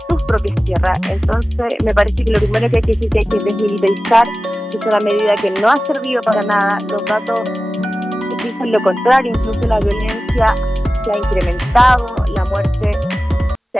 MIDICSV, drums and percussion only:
0, 0, Header, 1, 2, 480
1, 0, Start_track
1, 0, Key_signature, 3, "minor"
1, 0, Tempo, 377358
1, 365, Time_signature, 4, 2, 24, 8
1, 17238, End_track
2, 0, Start_track
2, 0, Title_t, "Drums"
2, 5, Note_on_c, 9, 42, 51
2, 125, Note_on_c, 9, 36, 95
2, 132, Note_off_c, 9, 42, 0
2, 245, Note_on_c, 9, 42, 73
2, 252, Note_off_c, 9, 36, 0
2, 365, Note_off_c, 9, 42, 0
2, 365, Note_on_c, 9, 36, 115
2, 365, Note_on_c, 9, 42, 74
2, 485, Note_off_c, 9, 42, 0
2, 485, Note_on_c, 9, 42, 66
2, 492, Note_off_c, 9, 36, 0
2, 605, Note_off_c, 9, 42, 0
2, 605, Note_on_c, 9, 42, 83
2, 725, Note_off_c, 9, 42, 0
2, 725, Note_on_c, 9, 42, 61
2, 726, Note_on_c, 9, 36, 95
2, 845, Note_off_c, 9, 42, 0
2, 845, Note_on_c, 9, 42, 85
2, 853, Note_off_c, 9, 36, 0
2, 965, Note_off_c, 9, 42, 0
2, 965, Note_on_c, 9, 36, 90
2, 965, Note_on_c, 9, 42, 55
2, 1085, Note_off_c, 9, 42, 0
2, 1085, Note_on_c, 9, 42, 79
2, 1092, Note_off_c, 9, 36, 0
2, 1205, Note_off_c, 9, 42, 0
2, 1205, Note_on_c, 9, 42, 53
2, 1324, Note_on_c, 9, 39, 118
2, 1325, Note_off_c, 9, 42, 0
2, 1325, Note_on_c, 9, 42, 66
2, 1451, Note_off_c, 9, 39, 0
2, 1452, Note_off_c, 9, 42, 0
2, 1565, Note_on_c, 9, 36, 98
2, 1565, Note_on_c, 9, 42, 74
2, 1684, Note_off_c, 9, 36, 0
2, 1684, Note_on_c, 9, 36, 88
2, 1685, Note_off_c, 9, 42, 0
2, 1685, Note_on_c, 9, 42, 61
2, 1805, Note_off_c, 9, 42, 0
2, 1805, Note_on_c, 9, 42, 70
2, 1811, Note_off_c, 9, 36, 0
2, 1925, Note_off_c, 9, 42, 0
2, 1925, Note_on_c, 9, 42, 51
2, 2052, Note_off_c, 9, 42, 0
2, 2166, Note_on_c, 9, 42, 76
2, 2285, Note_on_c, 9, 36, 112
2, 2286, Note_off_c, 9, 42, 0
2, 2286, Note_on_c, 9, 42, 74
2, 2406, Note_off_c, 9, 42, 0
2, 2406, Note_on_c, 9, 42, 67
2, 2413, Note_off_c, 9, 36, 0
2, 2526, Note_off_c, 9, 42, 0
2, 2526, Note_on_c, 9, 42, 81
2, 2646, Note_off_c, 9, 42, 0
2, 2646, Note_on_c, 9, 42, 61
2, 2766, Note_off_c, 9, 42, 0
2, 2766, Note_on_c, 9, 42, 84
2, 2886, Note_off_c, 9, 42, 0
2, 2886, Note_on_c, 9, 42, 55
2, 3005, Note_on_c, 9, 36, 100
2, 3005, Note_on_c, 9, 46, 89
2, 3006, Note_on_c, 9, 39, 100
2, 3013, Note_off_c, 9, 42, 0
2, 3125, Note_on_c, 9, 42, 54
2, 3132, Note_off_c, 9, 36, 0
2, 3133, Note_off_c, 9, 39, 0
2, 3133, Note_off_c, 9, 46, 0
2, 3245, Note_off_c, 9, 42, 0
2, 3245, Note_on_c, 9, 39, 118
2, 3245, Note_on_c, 9, 42, 66
2, 3372, Note_off_c, 9, 39, 0
2, 3372, Note_off_c, 9, 42, 0
2, 3485, Note_on_c, 9, 36, 95
2, 3485, Note_on_c, 9, 42, 73
2, 3604, Note_off_c, 9, 36, 0
2, 3604, Note_on_c, 9, 36, 86
2, 3605, Note_off_c, 9, 42, 0
2, 3605, Note_on_c, 9, 42, 58
2, 3725, Note_off_c, 9, 42, 0
2, 3725, Note_on_c, 9, 42, 72
2, 3731, Note_off_c, 9, 36, 0
2, 3846, Note_off_c, 9, 42, 0
2, 3846, Note_on_c, 9, 42, 54
2, 3965, Note_on_c, 9, 36, 95
2, 3973, Note_off_c, 9, 42, 0
2, 4086, Note_on_c, 9, 42, 75
2, 4092, Note_off_c, 9, 36, 0
2, 4206, Note_off_c, 9, 42, 0
2, 4206, Note_on_c, 9, 42, 46
2, 4325, Note_off_c, 9, 42, 0
2, 4325, Note_on_c, 9, 42, 67
2, 4445, Note_off_c, 9, 42, 0
2, 4445, Note_on_c, 9, 42, 80
2, 4565, Note_off_c, 9, 42, 0
2, 4565, Note_on_c, 9, 42, 60
2, 4685, Note_off_c, 9, 42, 0
2, 4685, Note_on_c, 9, 42, 88
2, 4806, Note_off_c, 9, 42, 0
2, 4806, Note_on_c, 9, 42, 56
2, 4926, Note_off_c, 9, 42, 0
2, 4926, Note_on_c, 9, 42, 83
2, 5046, Note_off_c, 9, 42, 0
2, 5046, Note_on_c, 9, 42, 54
2, 5165, Note_on_c, 9, 39, 117
2, 5166, Note_off_c, 9, 42, 0
2, 5166, Note_on_c, 9, 42, 65
2, 5292, Note_off_c, 9, 39, 0
2, 5293, Note_off_c, 9, 42, 0
2, 5406, Note_on_c, 9, 42, 73
2, 5526, Note_off_c, 9, 42, 0
2, 5526, Note_on_c, 9, 42, 59
2, 5646, Note_off_c, 9, 42, 0
2, 5646, Note_on_c, 9, 42, 69
2, 5766, Note_off_c, 9, 42, 0
2, 5766, Note_on_c, 9, 42, 53
2, 5893, Note_off_c, 9, 42, 0
2, 6006, Note_on_c, 9, 42, 75
2, 6125, Note_off_c, 9, 42, 0
2, 6125, Note_on_c, 9, 42, 75
2, 6245, Note_off_c, 9, 42, 0
2, 6245, Note_on_c, 9, 42, 66
2, 6365, Note_off_c, 9, 42, 0
2, 6365, Note_on_c, 9, 42, 80
2, 6485, Note_off_c, 9, 42, 0
2, 6485, Note_on_c, 9, 42, 58
2, 6605, Note_off_c, 9, 42, 0
2, 6605, Note_on_c, 9, 42, 84
2, 6725, Note_off_c, 9, 42, 0
2, 6725, Note_on_c, 9, 42, 57
2, 6845, Note_on_c, 9, 39, 98
2, 6845, Note_on_c, 9, 46, 86
2, 6852, Note_off_c, 9, 42, 0
2, 6965, Note_on_c, 9, 42, 56
2, 6972, Note_off_c, 9, 39, 0
2, 6972, Note_off_c, 9, 46, 0
2, 7084, Note_off_c, 9, 42, 0
2, 7084, Note_on_c, 9, 39, 117
2, 7084, Note_on_c, 9, 42, 65
2, 7211, Note_off_c, 9, 39, 0
2, 7212, Note_off_c, 9, 42, 0
2, 7324, Note_on_c, 9, 42, 74
2, 7444, Note_off_c, 9, 42, 0
2, 7444, Note_on_c, 9, 42, 59
2, 7564, Note_off_c, 9, 42, 0
2, 7564, Note_on_c, 9, 42, 72
2, 7684, Note_off_c, 9, 42, 0
2, 7684, Note_on_c, 9, 42, 51
2, 7811, Note_off_c, 9, 42, 0
2, 7924, Note_on_c, 9, 42, 75
2, 8044, Note_off_c, 9, 42, 0
2, 8044, Note_on_c, 9, 42, 77
2, 8164, Note_off_c, 9, 42, 0
2, 8164, Note_on_c, 9, 42, 66
2, 8285, Note_off_c, 9, 42, 0
2, 8285, Note_on_c, 9, 42, 82
2, 8405, Note_off_c, 9, 42, 0
2, 8405, Note_on_c, 9, 42, 61
2, 8525, Note_off_c, 9, 42, 0
2, 8525, Note_on_c, 9, 42, 86
2, 8645, Note_off_c, 9, 42, 0
2, 8645, Note_on_c, 9, 42, 55
2, 8764, Note_off_c, 9, 42, 0
2, 8764, Note_on_c, 9, 42, 83
2, 8885, Note_off_c, 9, 42, 0
2, 8885, Note_on_c, 9, 42, 54
2, 9003, Note_on_c, 9, 39, 117
2, 9004, Note_off_c, 9, 42, 0
2, 9004, Note_on_c, 9, 42, 67
2, 9131, Note_off_c, 9, 39, 0
2, 9131, Note_off_c, 9, 42, 0
2, 9245, Note_on_c, 9, 42, 73
2, 9364, Note_off_c, 9, 42, 0
2, 9364, Note_on_c, 9, 42, 61
2, 9484, Note_off_c, 9, 42, 0
2, 9484, Note_on_c, 9, 42, 71
2, 9604, Note_off_c, 9, 42, 0
2, 9604, Note_on_c, 9, 42, 55
2, 9731, Note_off_c, 9, 42, 0
2, 9844, Note_on_c, 9, 42, 76
2, 9964, Note_off_c, 9, 42, 0
2, 9964, Note_on_c, 9, 42, 75
2, 10083, Note_off_c, 9, 42, 0
2, 10083, Note_on_c, 9, 42, 67
2, 10203, Note_off_c, 9, 42, 0
2, 10203, Note_on_c, 9, 42, 81
2, 10324, Note_off_c, 9, 42, 0
2, 10324, Note_on_c, 9, 42, 61
2, 10445, Note_off_c, 9, 42, 0
2, 10445, Note_on_c, 9, 42, 85
2, 10564, Note_off_c, 9, 42, 0
2, 10564, Note_on_c, 9, 42, 55
2, 10684, Note_on_c, 9, 39, 99
2, 10684, Note_on_c, 9, 46, 90
2, 10692, Note_off_c, 9, 42, 0
2, 10804, Note_on_c, 9, 42, 54
2, 10812, Note_off_c, 9, 39, 0
2, 10812, Note_off_c, 9, 46, 0
2, 10931, Note_off_c, 9, 42, 0
2, 11885, Note_on_c, 9, 36, 112
2, 11885, Note_on_c, 9, 42, 47
2, 12004, Note_off_c, 9, 42, 0
2, 12004, Note_on_c, 9, 42, 67
2, 12012, Note_off_c, 9, 36, 0
2, 12124, Note_off_c, 9, 42, 0
2, 12124, Note_on_c, 9, 42, 80
2, 12244, Note_off_c, 9, 42, 0
2, 12244, Note_on_c, 9, 42, 62
2, 12245, Note_on_c, 9, 36, 97
2, 12363, Note_off_c, 9, 42, 0
2, 12363, Note_on_c, 9, 42, 86
2, 12372, Note_off_c, 9, 36, 0
2, 12483, Note_off_c, 9, 42, 0
2, 12483, Note_on_c, 9, 42, 52
2, 12485, Note_on_c, 9, 36, 93
2, 12604, Note_off_c, 9, 42, 0
2, 12604, Note_on_c, 9, 42, 82
2, 12612, Note_off_c, 9, 36, 0
2, 12723, Note_off_c, 9, 42, 0
2, 12723, Note_on_c, 9, 42, 53
2, 12843, Note_off_c, 9, 42, 0
2, 12843, Note_on_c, 9, 39, 116
2, 12843, Note_on_c, 9, 42, 65
2, 12970, Note_off_c, 9, 39, 0
2, 12970, Note_off_c, 9, 42, 0
2, 13084, Note_on_c, 9, 36, 96
2, 13084, Note_on_c, 9, 42, 73
2, 13203, Note_off_c, 9, 36, 0
2, 13203, Note_on_c, 9, 36, 88
2, 13204, Note_off_c, 9, 42, 0
2, 13204, Note_on_c, 9, 42, 61
2, 13324, Note_off_c, 9, 42, 0
2, 13324, Note_on_c, 9, 42, 69
2, 13330, Note_off_c, 9, 36, 0
2, 13444, Note_off_c, 9, 42, 0
2, 13444, Note_on_c, 9, 42, 53
2, 13571, Note_off_c, 9, 42, 0
2, 13684, Note_on_c, 9, 42, 75
2, 13804, Note_off_c, 9, 42, 0
2, 13804, Note_on_c, 9, 42, 73
2, 13805, Note_on_c, 9, 36, 115
2, 13925, Note_off_c, 9, 42, 0
2, 13925, Note_on_c, 9, 42, 66
2, 13932, Note_off_c, 9, 36, 0
2, 14045, Note_off_c, 9, 42, 0
2, 14045, Note_on_c, 9, 42, 81
2, 14165, Note_off_c, 9, 42, 0
2, 14165, Note_on_c, 9, 42, 59
2, 14285, Note_off_c, 9, 42, 0
2, 14285, Note_on_c, 9, 42, 88
2, 14405, Note_off_c, 9, 42, 0
2, 14405, Note_on_c, 9, 42, 53
2, 14524, Note_on_c, 9, 36, 97
2, 14525, Note_on_c, 9, 39, 101
2, 14525, Note_on_c, 9, 46, 88
2, 14532, Note_off_c, 9, 42, 0
2, 14644, Note_on_c, 9, 42, 52
2, 14652, Note_off_c, 9, 36, 0
2, 14652, Note_off_c, 9, 39, 0
2, 14652, Note_off_c, 9, 46, 0
2, 14764, Note_on_c, 9, 39, 116
2, 14765, Note_off_c, 9, 42, 0
2, 14765, Note_on_c, 9, 42, 67
2, 14891, Note_off_c, 9, 39, 0
2, 14892, Note_off_c, 9, 42, 0
2, 15004, Note_on_c, 9, 36, 98
2, 15004, Note_on_c, 9, 42, 73
2, 15123, Note_off_c, 9, 36, 0
2, 15123, Note_on_c, 9, 36, 92
2, 15124, Note_off_c, 9, 42, 0
2, 15124, Note_on_c, 9, 42, 59
2, 15244, Note_off_c, 9, 42, 0
2, 15244, Note_on_c, 9, 42, 72
2, 15250, Note_off_c, 9, 36, 0
2, 15364, Note_off_c, 9, 42, 0
2, 15364, Note_on_c, 9, 42, 53
2, 15484, Note_on_c, 9, 36, 94
2, 15491, Note_off_c, 9, 42, 0
2, 15604, Note_on_c, 9, 42, 73
2, 15612, Note_off_c, 9, 36, 0
2, 15724, Note_off_c, 9, 42, 0
2, 15724, Note_on_c, 9, 42, 74
2, 15725, Note_on_c, 9, 36, 112
2, 15844, Note_off_c, 9, 42, 0
2, 15844, Note_on_c, 9, 42, 66
2, 15852, Note_off_c, 9, 36, 0
2, 15964, Note_off_c, 9, 42, 0
2, 15964, Note_on_c, 9, 42, 81
2, 16084, Note_off_c, 9, 42, 0
2, 16084, Note_on_c, 9, 42, 61
2, 16085, Note_on_c, 9, 36, 95
2, 16204, Note_off_c, 9, 42, 0
2, 16204, Note_on_c, 9, 42, 84
2, 16213, Note_off_c, 9, 36, 0
2, 16324, Note_off_c, 9, 42, 0
2, 16324, Note_on_c, 9, 42, 55
2, 16325, Note_on_c, 9, 36, 89
2, 16444, Note_off_c, 9, 42, 0
2, 16444, Note_on_c, 9, 42, 79
2, 16452, Note_off_c, 9, 36, 0
2, 16563, Note_off_c, 9, 42, 0
2, 16563, Note_on_c, 9, 42, 56
2, 16682, Note_on_c, 9, 39, 118
2, 16683, Note_off_c, 9, 42, 0
2, 16683, Note_on_c, 9, 42, 68
2, 16810, Note_off_c, 9, 39, 0
2, 16810, Note_off_c, 9, 42, 0
2, 16923, Note_on_c, 9, 42, 75
2, 16924, Note_on_c, 9, 36, 97
2, 17043, Note_off_c, 9, 36, 0
2, 17043, Note_off_c, 9, 42, 0
2, 17043, Note_on_c, 9, 36, 91
2, 17043, Note_on_c, 9, 42, 59
2, 17163, Note_off_c, 9, 42, 0
2, 17163, Note_on_c, 9, 42, 72
2, 17170, Note_off_c, 9, 36, 0
2, 17238, Note_off_c, 9, 42, 0
2, 17238, End_track
0, 0, End_of_file